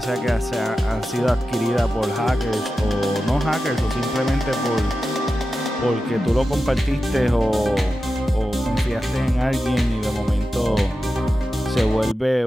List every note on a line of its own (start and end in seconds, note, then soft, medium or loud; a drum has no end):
0.00 0.12 C2 medium
0.00 0.26 G4 loud
0.00 5.74 G4 medium
0.00 0.11 G4 medium
0.00 5.74 F5 medium
0.00 5.74 A#5 medium
0.00 5.74 D#6 medium
0.00 snare medium
0.00 open hi-hat medium
0.00 tambourine medium
0.00 riser medium
0.00 shaker medium
0.16 0.24 C2 medium
0.16 0.26 D#3 medium
0.16 0.26 A#3 medium
0.16 0.26 D#4 medium
0.16 0.20 G4 medium
0.16 snare soft
0.16 closed hi-hat medium
0.16 tambourine soft
0.27 0.40 C4 medium
0.27 1.26 G4 loud
0.27 kick loud
0.27 snare medium
0.27 closed hi-hat medium
0.27 tambourine soft
0.27 shaker medium
0.41 0.46 C4 medium
0.41 closed hi-hat soft
0.53 0.62 C2 medium
0.53 0.61 C4 medium
0.53 snare medium
0.53 open hi-hat loud
0.53 tambourine medium
0.53 shaker medium
0.66 1.04 G1 medium
0.66 0.71 C5 medium
0.66 closed hi-hat medium
0.66 tambourine soft
0.78 0.83 G4 medium
0.78 kick loud
0.78 snare loud
0.78 snare medium
0.78 closed hi-hat medium
0.78 tambourine soft
0.78 shaker medium
0.91 0.99 D4 medium
0.91 closed hi-hat soft
1.02 1.12 C2 medium
1.02 1.11 G4 loud
1.02 snare medium
1.02 open hi-hat medium
1.02 tambourine medium
1.02 shaker medium
1.16 1.24 C2 medium
1.16 1.26 D#3 medium
1.16 1.26 A#3 medium
1.16 1.26 D#4 loud
1.16 1.21 G4 loud
1.16 closed hi-hat medium
1.16 tambourine soft
1.28 1.39 C4 medium
1.28 2.26 G4 loud
1.28 kick loud
1.28 snare medium
1.28 closed hi-hat medium
1.28 tambourine soft
1.28 shaker medium
1.41 1.46 C4 medium
1.41 closed hi-hat soft
1.53 1.62 C2 medium
1.53 1.61 C4 medium
1.53 snare medium
1.53 open hi-hat medium
1.53 tambourine medium
1.53 shaker medium
1.66 1.74 C2 medium
1.66 1.71 C5 medium
1.66 closed hi-hat soft
1.66 closed hi-hat medium
1.66 tambourine soft
1.78 1.83 G4 medium
1.78 kick loud
1.78 snare loud
1.78 snare medium
1.78 closed hi-hat medium
1.78 tambourine soft
1.78 shaker medium
1.91 1.99 D4 medium
1.91 closed hi-hat soft
2.02 2.12 C2 loud
2.02 2.11 G4 loud
2.02 snare medium
2.02 open hi-hat medium
2.02 tambourine medium
2.02 shaker medium
2.16 2.24 C2 medium
2.16 2.26 D#3 medium
2.16 2.26 A#3 medium
2.16 2.26 D#4 loud
2.16 2.21 G4 loud
2.16 closed hi-hat medium
2.16 tambourine soft
2.27 2.76 D#3 medium
2.27 2.76 A#3 medium
2.27 2.40 C4 medium
2.27 2.76 D#4 loud
2.27 2.76 G4 loud
2.27 kick loud
2.27 snare medium
2.27 closed hi-hat medium
2.27 tambourine medium
2.27 shaker medium
2.41 2.46 C4 medium
2.41 snare medium
2.41 snare soft
2.41 closed hi-hat soft
2.53 2.62 C2 medium
2.53 2.61 C4 medium
2.53 snare medium
2.53 open hi-hat medium
2.53 tambourine medium
2.53 shaker medium
2.66 3.05 G1 medium
2.66 2.71 C5 medium
2.66 snare medium
2.66 closed hi-hat medium
2.66 tambourine soft
2.78 3.26 D#3 medium
2.78 3.26 A#3 medium
2.78 2.90 C4 medium
2.78 3.26 D#4 loud
2.78 3.26 G4 loud
2.78 kick loud
2.78 snare loud
2.78 snare medium
2.78 closed hi-hat medium
2.78 tambourine soft
2.78 shaker medium
2.91 2.96 C4 medium
2.91 snare medium
2.91 closed hi-hat soft
3.03 3.12 C2 medium
3.03 3.11 C4 medium
3.03 snare loud
3.03 open hi-hat medium
3.03 tambourine medium
3.03 shaker medium
3.15 3.24 C2 medium
3.15 3.21 C5 medium
3.15 snare medium
3.15 closed hi-hat soft
3.15 closed hi-hat medium
3.15 tambourine soft
3.28 3.76 D#3 medium
3.28 3.76 A#3 medium
3.28 3.40 C4 medium
3.28 3.76 D#4 loud
3.28 3.76 G4 loud
3.28 kick loud
3.28 snare loud
3.28 closed hi-hat medium
3.28 tambourine soft
3.28 shaker medium
3.41 3.46 C4 medium
3.41 snare medium
3.41 snare soft
3.41 closed hi-hat soft
3.52 3.62 C2 medium
3.52 3.61 C4 medium
3.52 snare medium
3.52 snare loud
3.52 open hi-hat loud
3.52 tambourine medium
3.52 shaker medium
3.65 3.74 C2 medium
3.65 3.70 C5 medium
3.65 snare loud
3.65 snare medium
3.65 closed hi-hat medium
3.65 tambourine soft
3.65 shaker medium
3.77 4.26 D#3 loud
3.77 4.26 A#3 medium
3.77 3.90 C4 medium
3.77 4.26 D#4 loud
3.77 4.26 G4 loud
3.77 kick loud
3.77 snare loud
3.77 closed hi-hat medium
3.77 tambourine medium
3.77 shaker medium
3.90 3.96 C4 medium
3.90 snare loud
3.90 snare medium
3.90 closed hi-hat soft
3.90 shaker medium
4.03 4.12 C2 medium
4.03 4.11 C4 medium
4.03 snare loud
4.03 open hi-hat medium
4.03 tambourine medium
4.03 shaker medium
4.16 4.24 C2 medium
4.16 4.21 C5 medium
4.16 snare medium
4.16 closed hi-hat medium
4.28 4.51 D#3 loud
4.28 4.51 A#3 medium
4.28 4.40 C4 medium
4.28 4.51 D#4 loud
4.28 4.51 G4 loud
4.28 kick loud
4.28 snare loud
4.28 closed hi-hat medium
4.28 tambourine medium
4.28 shaker medium
4.41 4.46 C4 medium
4.41 snare medium
4.41 closed hi-hat soft
4.41 tambourine soft
4.53 4.62 C2 medium
4.53 4.76 D#3 loud
4.53 4.76 A#3 medium
4.53 4.65 C4 medium
4.53 4.76 D#4 loud
4.53 4.76 G4 loud
4.53 snare loud
4.53 open hi-hat loud
4.53 tambourine medium
4.53 shaker medium
4.65 5.04 G1 medium
4.65 4.71 C4 medium
4.65 snare medium
4.65 closed hi-hat medium
4.65 tambourine soft
4.78 5.01 D#3 loud
4.78 5.01 A#3 medium
4.78 4.90 C4 medium
4.78 5.01 D#4 loud
4.78 5.01 G4 loud
4.78 kick loud
4.78 snare loud
4.78 closed hi-hat medium
4.78 tambourine medium
4.78 shaker medium
4.90 4.96 C4 medium
4.90 snare loud
4.90 closed hi-hat soft
5.02 5.12 C2 medium
5.02 5.26 D#3 loud
5.02 5.26 A#3 medium
5.02 5.15 C4 medium
5.02 5.26 D#4 loud
5.02 5.26 G4 loud
5.02 snare loud
5.02 open hi-hat loud
5.02 tambourine medium
5.02 shaker medium
5.16 5.24 C2 medium
5.16 5.21 C4 medium
5.16 snare medium
5.16 closed hi-hat medium
5.28 5.51 D#3 loud
5.28 5.51 A#3 medium
5.28 5.40 C4 medium
5.28 5.51 D#4 loud
5.28 5.51 G4 loud
5.28 kick loud
5.28 snare loud
5.28 closed hi-hat medium
5.28 tambourine medium
5.28 shaker medium
5.41 5.46 C4 medium
5.41 snare medium
5.41 closed hi-hat soft
5.41 tambourine soft
5.53 5.62 G1 medium
5.53 5.76 D#3 loud
5.53 5.76 A#3 medium
5.53 5.65 C4 medium
5.53 5.76 D#4 loud
5.53 5.76 G4 loud
5.53 snare loud
5.53 open hi-hat medium
5.53 tambourine medium
5.53 shaker medium
5.65 5.74 C2 medium
5.65 5.71 C4 medium
5.65 snare soft
5.65 snare medium
5.65 closed hi-hat medium
5.65 tambourine soft
5.78 6.01 D#3 loud
5.78 6.01 A#3 medium
5.78 6.01 D#4 loud
6.03 6.26 D#3 loud
6.03 6.26 A#3 medium
6.03 6.26 D#4 loud
6.03 high tom medium
6.16 mid tom medium
6.28 6.40 C4 medium
6.28 7.79 D4 loud
6.28 12.11 G4 medium
6.28 12.11 C5 medium
6.28 6.40 C5 medium
6.28 12.11 C6 medium
6.28 10.24 D#6 medium
6.28 kick loud
6.28 closed hi-hat soft
6.28 tambourine medium
6.28 crash loud
6.28 impact medium
6.28 shaker medium
6.41 6.46 C4 medium
6.41 6.46 C5 medium
6.41 snare soft
6.41 closed hi-hat soft
6.52 6.62 C2 loud
6.52 6.61 C4 medium
6.52 6.61 C5 medium
6.52 open hi-hat loud
6.52 tambourine medium
6.52 shaker medium
6.66 7.04 G1 medium
6.66 6.71 C5 medium
6.66 6.71 C6 medium
6.66 closed hi-hat soft
6.66 tambourine soft
6.78 6.83 G4 medium
6.78 6.83 G5 medium
6.78 kick loud
6.78 snare loud
6.78 clap loud
6.78 closed hi-hat soft
6.78 tambourine medium
6.78 shaker loud
6.91 6.99 D4 medium
6.91 6.99 D5 medium
6.91 closed hi-hat soft
7.03 7.12 C2 medium
7.03 7.11 G4 loud
7.03 7.11 G5 medium
7.03 open hi-hat loud
7.03 tambourine medium
7.03 shaker medium
7.16 7.24 C2 medium
7.16 8.00 C3 medium
7.16 8.00 G3 medium
7.16 8.00 C4 loud
7.16 7.21 G4 loud
7.16 7.21 G5 medium
7.16 closed hi-hat soft
7.16 tambourine soft
7.28 7.40 C4 medium
7.28 7.40 C5 medium
7.28 kick loud
7.28 closed hi-hat soft
7.28 tambourine soft
7.28 shaker medium
7.41 7.49 C4 loud
7.41 7.49 C5 medium
7.41 snare soft
7.41 closed hi-hat soft
7.53 7.62 C2 medium
7.53 7.61 D#4 medium
7.53 7.61 D#5 medium
7.53 open hi-hat loud
7.53 tambourine loud
7.53 shaker medium
7.66 7.74 C2 medium
7.66 7.74 G4 loud
7.66 7.74 G5 medium
7.66 closed hi-hat soft
7.66 tambourine soft
7.78 8.43 C4 loud
7.78 7.90 D#4 medium
7.78 7.90 D#5 medium
7.78 kick loud
7.78 snare loud
7.78 clap loud
7.78 closed hi-hat soft
7.78 tambourine soft
7.78 shaker medium
7.91 7.99 C4 medium
7.91 7.99 C5 medium
7.91 snare soft
7.91 closed hi-hat soft
8.03 8.12 C2 medium
8.03 9.13 C3 medium
8.03 9.13 G3 medium
8.03 9.13 C4 loud
8.03 8.11 C5 loud
8.03 8.11 C6 medium
8.03 open hi-hat loud
8.03 tambourine medium
8.03 shaker medium
8.15 8.24 C2 medium
8.15 8.24 C5 medium
8.15 8.24 C6 medium
8.15 snare soft
8.15 closed hi-hat soft
8.15 tambourine soft
8.28 8.40 C4 medium
8.28 8.40 C5 medium
8.28 kick loud
8.28 closed hi-hat soft
8.28 tambourine medium
8.28 shaker medium
8.41 8.46 C4 medium
8.41 8.46 C5 medium
8.41 closed hi-hat soft
8.53 8.62 C2 medium
8.53 8.61 C4 medium
8.53 9.43 D4 loud
8.53 8.61 C5 medium
8.53 open hi-hat loud
8.53 tambourine medium
8.53 shaker medium
8.66 9.05 G1 medium
8.66 8.71 C5 medium
8.66 8.71 C6 medium
8.66 closed hi-hat soft
8.66 tambourine soft
8.78 8.83 G4 medium
8.78 8.83 G5 medium
8.78 kick loud
8.78 snare loud
8.78 clap loud
8.78 closed hi-hat soft
8.78 tambourine soft
8.78 shaker medium
8.90 8.99 D4 medium
8.90 8.99 D5 medium
8.90 closed hi-hat soft
9.03 9.12 C2 medium
9.03 9.11 G4 loud
9.03 9.11 G5 medium
9.03 clap medium
9.03 open hi-hat loud
9.03 tambourine medium
9.03 shaker medium
9.15 9.24 C2 medium
9.15 11.13 C3 medium
9.15 11.13 G3 medium
9.15 11.13 C4 loud
9.15 9.21 G4 loud
9.15 9.21 G5 medium
9.15 closed hi-hat soft
9.15 tambourine soft
9.28 9.40 C4 medium
9.28 9.40 C5 medium
9.28 kick loud
9.28 closed hi-hat soft
9.28 tambourine medium
9.28 shaker medium
9.41 9.49 C4 loud
9.41 9.49 C5 medium
9.41 closed hi-hat soft
9.53 9.62 C2 medium
9.53 9.61 D#4 medium
9.53 9.61 D#5 medium
9.53 open hi-hat loud
9.53 tambourine loud
9.53 shaker medium
9.66 9.74 C2 medium
9.66 9.74 G4 loud
9.66 9.74 G5 medium
9.66 closed hi-hat soft
9.66 tambourine soft
9.78 9.90 D#4 medium
9.78 9.90 D#5 medium
9.78 kick loud
9.78 snare loud
9.78 clap loud
9.78 closed hi-hat soft
9.78 tambourine medium
9.78 shaker medium
9.91 9.99 C4 medium
9.91 9.99 C5 medium
9.91 closed hi-hat soft
10.03 10.12 C2 loud
10.03 10.11 C5 loud
10.03 10.11 C6 medium
10.03 open hi-hat loud
10.03 tambourine loud
10.03 shaker medium
10.16 10.24 C2 medium
10.16 10.24 C5 medium
10.16 10.24 C6 medium
10.16 closed hi-hat soft
10.16 tambourine soft
10.28 10.39 C4 medium
10.28 11.68 D#4 loud
10.28 10.39 C5 medium
10.28 12.11 D6 loud
10.28 kick loud
10.28 closed hi-hat soft
10.28 tambourine medium
10.28 shaker medium
10.40 10.46 C4 medium
10.40 10.46 C5 medium
10.40 snare soft
10.40 closed hi-hat soft
10.52 10.62 C2 medium
10.52 10.61 C4 medium
10.52 10.61 C5 medium
10.52 open hi-hat loud
10.52 tambourine medium
10.52 shaker medium
10.65 11.05 G1 medium
10.65 10.71 C5 medium
10.65 10.71 C6 medium
10.65 closed hi-hat soft
10.65 tambourine soft
10.77 10.83 G4 medium
10.77 10.83 G5 medium
10.77 kick loud
10.77 snare loud
10.77 clap loud
10.77 closed hi-hat soft
10.77 tambourine medium
10.77 shaker medium
10.91 10.99 D4 medium
10.91 10.99 D5 medium
10.91 closed hi-hat soft
11.03 11.12 C2 medium
11.03 11.11 G4 loud
11.03 11.11 G5 medium
11.03 open hi-hat loud
11.03 tambourine medium
11.03 shaker medium
11.15 11.24 C2 medium
11.15 12.00 C3 loud
11.15 12.00 G3 medium
11.15 12.00 C4 loud
11.15 11.21 G4 loud
11.15 11.21 G5 medium
11.15 closed hi-hat soft
11.15 tambourine soft
11.28 11.40 C4 medium
11.28 11.40 C5 medium
11.28 kick loud
11.28 closed hi-hat soft
11.28 tambourine medium
11.28 shaker medium
11.41 11.49 C4 loud
11.41 11.49 C5 medium
11.41 snare soft
11.41 closed hi-hat soft
11.53 11.62 C2 medium
11.53 11.61 D#4 medium
11.53 11.61 D#5 medium
11.53 open hi-hat loud
11.53 tambourine loud
11.53 shaker medium
11.66 11.74 C2 medium
11.66 11.74 G4 loud
11.66 11.74 G5 medium
11.66 closed hi-hat soft
11.66 tambourine soft
11.78 12.11 D4 loud
11.78 11.90 D#4 medium
11.78 11.90 D#5 medium
11.78 kick loud
11.78 snare loud
11.78 clap loud
11.78 closed hi-hat soft
11.78 tambourine medium
11.78 shaker medium
11.91 11.99 C4 medium
11.91 11.99 C5 medium
11.91 snare soft
11.91 closed hi-hat soft
12.02 12.11 C2 loud
12.02 12.11 C3 loud
12.02 12.11 G3 medium
12.02 12.11 C4 loud
12.02 12.11 C5 loud
12.02 12.11 C6 medium
12.02 open hi-hat medium
12.02 tambourine medium
12.02 shaker medium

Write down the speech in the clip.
sea que han sido adquiridas por hackers o no hackers o simplemente por porque tú lo compartiste o, o confiaste en alguien y de momento se vuelve